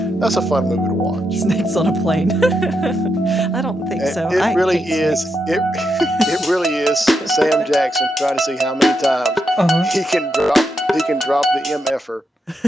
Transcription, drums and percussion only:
6.21 closed hi-hat medium
6.21 crash loud
6.43 open hi-hat medium
6.65 closed hi-hat medium
6.87 closed hi-hat medium
7.08 snare loud
7.08 closed hi-hat medium
7.30 closed hi-hat medium
7.42 cross-stick loud
7.52 closed hi-hat medium
7.73 closed hi-hat medium
7.95 closed hi-hat medium
8.17 closed hi-hat medium
8.17 open hi-hat medium
8.28 closed hi-hat soft
8.39 closed hi-hat medium
8.60 closed hi-hat medium
8.82 snare loud
8.82 closed hi-hat medium
9.04 closed hi-hat medium
9.26 closed hi-hat medium
9.37 cross-stick medium
9.69 closed hi-hat medium
9.91 open hi-hat medium
10.13 closed hi-hat medium
10.34 closed hi-hat medium
10.56 snare loud
10.56 closed hi-hat medium
10.78 closed hi-hat medium
10.89 cross-stick loud
11.00 closed hi-hat medium
11.21 closed hi-hat medium
11.43 closed hi-hat medium
11.65 open hi-hat medium
11.87 closed hi-hat medium

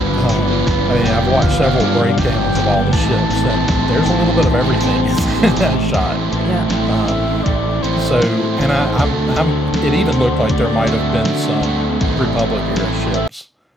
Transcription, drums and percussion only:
0.29 open hi-hat medium
0.67 kick loud
0.67 snare loud
0.67 open hi-hat medium
1.06 open hi-hat medium
1.42 kick loud
1.42 open hi-hat medium
1.80 open hi-hat medium
2.18 kick loud
2.18 snare loud
2.18 open hi-hat medium
2.55 open hi-hat medium
2.93 kick loud
2.93 open hi-hat medium
3.30 open hi-hat medium
3.68 kick loud
3.68 snare loud
3.68 open hi-hat medium
4.06 open hi-hat medium
4.43 kick loud
4.43 open hi-hat medium
4.81 open hi-hat medium
5.18 kick loud
5.18 snare loud
5.18 open hi-hat medium
5.57 open hi-hat medium
5.94 kick loud
5.94 closed hi-hat medium
6.33 closed hi-hat medium
6.70 snare medium
6.70 closed hi-hat medium
7.08 closed hi-hat medium
7.46 kick loud
7.46 closed hi-hat medium
7.84 closed hi-hat medium
8.22 snare loud
8.22 closed hi-hat medium
8.61 closed hi-hat medium
8.98 kick loud
8.98 closed hi-hat medium
9.36 closed hi-hat medium
9.74 snare loud
9.74 closed hi-hat medium
10.12 closed hi-hat medium
10.49 kick loud
10.49 closed hi-hat medium
10.87 closed hi-hat medium
11.25 snare loud
11.25 closed hi-hat medium
11.63 closed hi-hat medium
12.01 kick loud
12.01 closed hi-hat medium
12.39 closed hi-hat medium
12.76 snare medium
12.76 closed hi-hat medium
13.14 closed hi-hat medium

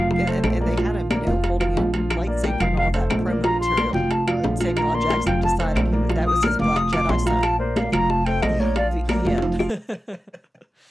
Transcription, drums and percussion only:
0.11 high bongo medium
0.11 high conga soft
0.11 low conga medium
0.27 high conga soft
0.27 high timbale medium
0.44 high bongo medium
0.44 low bongo medium
0.44 high conga medium
0.44 high timbale medium
0.44 low timbale medium
0.44 claves medium
0.61 high conga medium
0.77 high bongo medium
0.77 high conga soft
0.77 high timbale medium
0.94 high bongo soft
0.94 high conga soft
1.11 high bongo medium
1.11 high conga loud
1.11 high timbale loud
1.11 low timbale medium
1.11 claves medium
1.27 high bongo soft
1.27 high conga loud
1.43 high bongo medium
1.43 high conga soft
1.43 high timbale medium
1.60 high conga soft
1.60 high timbale medium
1.60 claves medium
1.77 high bongo medium
1.77 low bongo medium
1.77 high conga medium
1.77 low timbale medium
1.94 high bongo soft
1.94 high conga medium
1.94 high timbale medium
2.10 high bongo medium
2.10 high timbale loud
2.10 claves medium
2.28 high conga soft
2.44 high bongo medium
2.44 high conga loud
2.44 high timbale medium
2.44 low timbale medium
2.60 high conga soft
2.60 low conga medium
2.60 high timbale medium
2.60 claves medium
2.77 high bongo medium
2.77 high conga soft
2.94 high conga soft
2.94 high timbale medium
3.10 high bongo medium
3.10 low bongo medium
3.10 high conga medium
3.10 high timbale medium
3.10 low timbale medium
3.10 claves medium
3.27 high conga medium
3.44 high bongo medium
3.44 high conga soft
3.44 high timbale medium
3.61 high bongo soft
3.61 high conga soft
3.77 high bongo medium
3.77 high conga loud
3.77 high timbale loud
3.77 low timbale medium
3.77 claves medium
3.94 high bongo soft
3.94 high conga medium
4.11 high bongo medium
4.11 high conga soft
4.11 high timbale medium
4.28 high conga soft
4.28 high timbale loud
4.28 claves medium
4.44 high bongo medium
4.44 low bongo medium
4.44 high conga medium
4.44 low timbale medium
4.60 high bongo soft
4.60 high conga medium
4.60 high timbale medium
4.77 high bongo medium
4.77 high conga soft
4.77 high timbale medium
4.77 claves medium
4.94 high conga soft
5.10 high bongo medium
5.10 high conga loud
5.10 high timbale medium
5.10 low timbale medium
5.26 high conga soft
5.26 low conga medium
5.26 high timbale medium
5.26 claves medium
5.43 high bongo medium
5.43 high conga soft
5.60 high conga soft
5.60 high timbale medium
5.76 high bongo medium
5.76 low bongo medium
5.76 high conga medium
5.76 high timbale medium
5.76 low timbale medium
5.76 claves medium
5.94 high conga medium
6.09 high bongo medium
6.09 high conga soft
6.09 high timbale medium
6.27 high bongo soft
6.27 high conga soft
6.43 high bongo medium
6.43 high conga loud
6.43 high timbale loud
6.43 low timbale medium
6.43 claves medium
6.60 high bongo soft
6.60 high conga medium
6.76 high bongo medium
6.76 high conga soft
6.76 high timbale medium
6.93 high conga soft
6.93 high timbale medium
6.93 claves medium
7.09 high bongo medium
7.09 low bongo medium
7.09 high conga medium
7.09 low timbale medium
7.26 high bongo soft
7.26 high conga medium
7.26 high timbale medium
7.43 high bongo medium
7.43 high conga soft
7.43 high timbale medium
7.43 claves medium
7.59 high conga soft
7.76 high bongo medium
7.76 high conga loud
7.76 high timbale medium
7.76 low timbale medium
7.93 high conga soft
7.93 low conga medium
7.93 high timbale loud
7.93 claves medium
8.10 high bongo medium
8.10 high conga soft
8.26 high conga soft
8.26 high timbale medium
8.42 high bongo medium
8.42 low bongo medium
8.42 high conga medium
8.42 high timbale medium
8.42 low timbale medium
8.42 claves medium
8.60 high conga medium
8.76 high bongo medium
8.76 high conga soft
8.76 high timbale medium
8.93 high bongo soft
8.93 high conga soft
9.09 high bongo medium
9.09 high conga loud
9.09 high timbale medium
9.09 low timbale medium
9.09 claves medium
9.26 high bongo medium
9.26 high conga medium
9.38 high bongo loud
9.42 high conga soft
9.42 high timbale medium
9.59 high bongo loud
9.59 high conga soft
9.59 claves medium

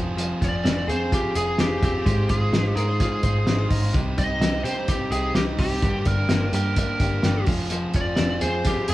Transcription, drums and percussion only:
0.18 closed hi-hat medium
0.42 kick medium
0.42 closed hi-hat medium
0.65 snare loud
0.65 closed hi-hat medium
0.89 closed hi-hat medium
1.12 kick medium
1.12 closed hi-hat medium
1.36 closed hi-hat medium
1.58 snare medium
1.58 closed hi-hat medium
1.83 kick medium
1.83 closed hi-hat medium
2.06 kick loud
2.06 closed hi-hat medium
2.29 kick medium
2.29 closed hi-hat medium
2.53 snare loud
2.53 closed hi-hat medium
2.77 closed hi-hat medium
3.00 kick medium
3.00 snare soft
3.00 closed hi-hat medium
3.23 kick medium
3.23 closed hi-hat medium
3.47 snare medium
3.47 closed hi-hat medium
3.71 kick medium
3.71 open hi-hat medium
3.94 kick loud
3.94 closed hi-hat medium
4.18 kick medium
4.18 closed hi-hat medium
4.41 snare loud
4.41 closed hi-hat medium
4.65 closed hi-hat medium
4.88 kick medium
4.88 closed hi-hat medium
5.12 closed hi-hat medium
5.35 snare loud
5.35 closed hi-hat medium
5.59 kick medium
5.59 open hi-hat medium
5.82 kick loud
5.82 closed hi-hat medium
6.05 kick medium
6.05 closed hi-hat medium
6.29 snare loud
6.29 closed hi-hat medium
6.53 closed hi-hat medium
6.76 kick medium
6.76 closed hi-hat medium
7.00 kick medium
7.00 closed hi-hat medium
7.23 snare medium
7.23 closed hi-hat medium
7.46 kick loud
7.46 open hi-hat medium
7.70 closed hi-hat medium
7.94 kick medium
7.94 closed hi-hat medium
8.16 snare loud
8.16 closed hi-hat medium
8.41 closed hi-hat medium
8.64 kick medium
8.64 snare soft
8.64 closed hi-hat medium
8.88 closed hi-hat medium

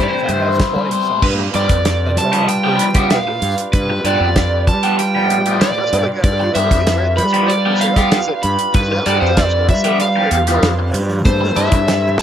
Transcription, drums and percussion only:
0.29 closed hi-hat soft
0.60 kick loud
0.60 snare loud
0.60 closed hi-hat medium
0.91 closed hi-hat medium
1.22 kick loud
1.22 crash loud
1.54 closed hi-hat medium
1.69 kick medium
1.69 closed hi-hat medium
1.85 snare loud
1.85 closed hi-hat medium
2.17 closed hi-hat medium
2.33 closed hi-hat medium
2.49 closed hi-hat medium
2.79 closed hi-hat medium
2.94 kick medium
2.94 closed hi-hat medium
3.10 snare loud
3.10 closed hi-hat medium
3.42 closed hi-hat medium
3.58 closed hi-hat medium
3.73 kick loud
3.73 closed hi-hat medium
4.05 closed hi-hat medium
4.36 kick medium
4.36 snare loud
4.36 closed hi-hat medium
4.67 kick medium
4.67 closed hi-hat medium
4.83 closed hi-hat medium
4.99 closed hi-hat medium
5.30 closed hi-hat medium
5.46 closed hi-hat medium
5.61 snare loud
5.61 closed hi-hat medium
5.93 closed hi-hat medium
6.24 kick loud
6.24 closed hi-hat medium
6.55 closed hi-hat medium
6.71 kick medium
6.71 closed hi-hat medium
6.87 snare loud
6.87 closed hi-hat medium
7.18 closed hi-hat medium
7.34 closed hi-hat medium
7.50 closed hi-hat medium
7.81 closed hi-hat medium
7.96 kick medium
7.96 snare soft
7.96 closed hi-hat medium
8.12 snare loud
8.12 closed hi-hat medium
8.43 closed hi-hat medium
8.59 closed hi-hat medium
8.74 kick loud
8.74 closed hi-hat medium
9.06 closed hi-hat medium
9.37 kick medium
9.37 snare medium
9.37 closed hi-hat medium
9.69 kick medium
9.69 closed hi-hat medium
9.84 closed hi-hat medium
10.00 closed hi-hat medium
10.31 closed hi-hat medium
10.47 snare soft
10.47 closed hi-hat medium
10.63 snare loud
10.63 closed hi-hat medium
10.94 closed hi-hat medium
11.25 kick loud
11.25 closed hi-hat medium
11.56 closed hi-hat medium
11.72 kick medium
11.72 closed hi-hat medium
11.88 snare loud
11.88 closed hi-hat medium

